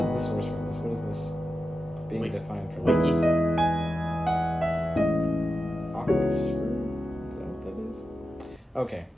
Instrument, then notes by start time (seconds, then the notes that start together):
grand piano
Already playing: G#1 D#3 G#3 B3 D#4 B4 D#5 F#5
2.85 E2 E3 G#3 B3 D#4 E4 G#4 B4
3.23 D#5
3.58 G#5
4.27 F#5
4.61 E5
4.95 A1 E3 G#3 C#4 D#5
6.07 C#2 E3 G#3 B3 D#4 F#4 G#4 C#5